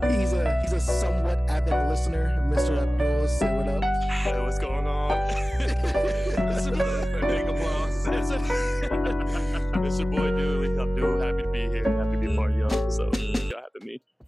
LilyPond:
<<
  \new Staff \with { instrumentName = "Grand piano" } { \time 4/4 \key b \minor \tempo 4 = 71 d''8 e''4. fis''4 cis''8 d''8 | e''8 fis''4. g''4 d''8 e''8 | cis''8 d''4. b'2 | ais'4 ais'4 cis''4. r8 | }
  \new Staff \with { instrumentName = "Upright piano" } { \time 4/4 \key b \minor b4 <fis' b' d''>4 <fis' b' d''>4 <d' fis' b'>4 | g4 <g' b' d''>4 <g' b' d''>4 <g' b' d''>8 fis8~ | fis8 <d' e' fis'>4 <d' e' fis'>4 <d' e' fis'>4 fis8 | fis4 <cis' fis' ais'>4 a4 <g' a' cis''>4 | }
  \new Staff \with { instrumentName = "Sub bass" } { \clef bass \time 4/4 \key b \minor b,,8. b,,16 b,,4. b,,4. | g,,4. g,,4 b,,8 g,,8 fis,,8~ | fis,,8. fis,,16 fis,,4. fis,,4. | fis,,4. fis,,8 a,,8 cis,8 a,,8 g,,8 | }
  \new DrumStaff \with { instrumentName = "Drums" } \drummode { \time 4/4 r4 r4 r4 r4 | r4 r4 r4 r4 | r4 r4 r4 r4 | r4 r4 r4 sn8 sn16 sn16 | }
>>